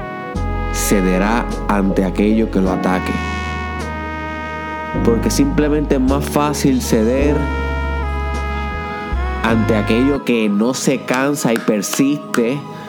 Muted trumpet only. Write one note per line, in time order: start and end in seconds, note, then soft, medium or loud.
0.01 0.35 F#4 medium
0.36 2.26 G#4 medium
2.65 3.83 F#4 loud
3.82 6.09 D#4 medium
7.27 8.04 A#4 medium
8.03 9.14 G#4 medium
9.15 9.47 F#4 medium
9.51 10.16 F4 medium